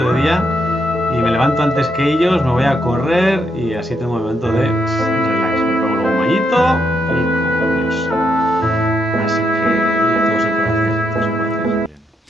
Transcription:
Already playing: grand piano A3 B3 D#4 A4, cor anglais B4
0.09 grand piano E2, cor anglais E5
0.39 grand piano A3
0.67 grand piano E4
0.95 grand piano A4
1.22 grand piano C5
1.49 grand piano A4
1.75 grand piano C5
2.02 grand piano A4
2.28 grand piano E2
2.56 grand piano G#3
2.83 grand piano E4
3.10 grand piano G#4
3.37 grand piano B4
3.64 grand piano G#4
3.91 grand piano B4
4.18 grand piano G#4
4.44 grand piano A2, cor anglais E4
4.99 grand piano A3 C4 E4
5.51 grand piano A3 C4 E4
6.03 grand piano A3 C4 E4, cor anglais C5
6.56 grand piano E2, cor anglais B4
7.08 grand piano A3 C4 E4
7.60 grand piano A3 C4 E4
8.10 grand piano A3 C4 E4, cor anglais A4
8.62 grand piano A2, cor anglais E4
9.13 grand piano G#3 B3 E4
9.65 grand piano G#3 B3 E4
10.15 grand piano G#3 B3 E4
10.65 grand piano A2
11.15 grand piano G#3 B3 E4
11.64 grand piano G#3 B3 E4

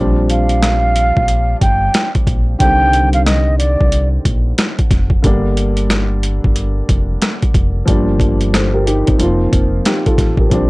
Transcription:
Already playing: fingered electric bass A#1, grand piano F3 G3 C4
0.00 grand piano D4
0.30 flute F5, closed hi-hat
0.49 closed hi-hat
0.63 cross-stick, snare, closed hi-hat
0.96 closed hi-hat
1.17 fingered electric bass A#1, kick
1.28 closed hi-hat
1.61 fingered electric bass G1, flute G5, kick, closed hi-hat
1.94 cross-stick, snare, closed hi-hat
2.15 kick, closed hi-hat
2.27 fingered electric bass A#1, kick, closed hi-hat
2.59 fingered electric bass C2, grand piano D#3 G3 C4, flute G5, kick, closed hi-hat
2.63 grand piano D3
2.93 closed hi-hat
3.13 flute F5, closed hi-hat
3.26 flute D#5, cross-stick, snare, closed hi-hat
3.58 flute D5, closed hi-hat
3.81 fingered electric bass C2, kick
3.92 closed hi-hat
4.25 fingered electric bass A#1, kick, closed hi-hat
4.58 cross-stick, snare, closed hi-hat
4.79 kick, closed hi-hat
4.91 fingered electric bass F1, kick, snare, closed hi-hat
5.10 kick
5.22 fingered electric bass G1, grand piano D3 G3 A#3, kick, closed hi-hat
5.27 grand piano D4
5.57 closed hi-hat
5.77 closed hi-hat
5.90 cross-stick, snare, closed hi-hat
6.23 closed hi-hat
6.44 fingered electric bass G1, kick
6.56 closed hi-hat
6.89 fingered electric bass F1, kick, closed hi-hat
7.22 cross-stick, snare, closed hi-hat
7.42 kick, closed hi-hat
7.54 fingered electric bass F1, kick, closed hi-hat
7.86 fingered electric bass G1, grand piano F3 G3 A#3, kick, closed hi-hat
7.90 grand piano D4
8.20 kick, closed hi-hat
8.41 closed hi-hat
8.53 grand piano A4 C5, cross-stick, snare, closed hi-hat
8.73 grand piano G4 A#4
8.86 grand piano D#4 G4, closed hi-hat
9.06 fingered electric bass G1, grand piano C4 D#4, kick, closed hi-hat
9.18 fingered electric bass F1, grand piano F3 A#3 C4, closed hi-hat
9.22 grand piano F4
9.53 fingered electric bass F1, kick, closed hi-hat
9.85 grand piano D#4 G4, cross-stick, snare, closed hi-hat
10.06 grand piano F4 A4, kick, closed hi-hat
10.18 fingered electric bass A1, kick, snare, closed hi-hat
10.37 grand piano G4 A#4, kick
10.49 fingered electric bass A#1, grand piano F3 G3 C4, kick, closed hi-hat
10.54 grand piano D4

